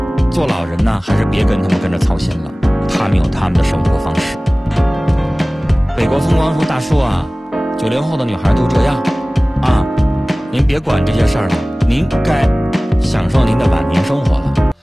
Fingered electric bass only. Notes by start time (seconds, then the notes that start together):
0.07 muted fingered electric bass stroke
0.18 A#1
0.79 A#1
1.10 G#1
2.21 A#1
2.63 G#1
3.25 F1
3.55 F#1
4.66 G#1
4.97 muted fingered electric bass stroke
5.08 F#1
5.70 F#1
6.00 F1
7.11 F1
8.45 A#1
9.56 C#2
9.68 C#2
9.87 muted fingered electric bass stroke
9.98 C#2
10.59 G#1
10.90 F#1
12.01 F1
12.12 G#1
12.43 G#1
13.04 G#1
13.35 A#1
14.46 C#2
14.58 C#2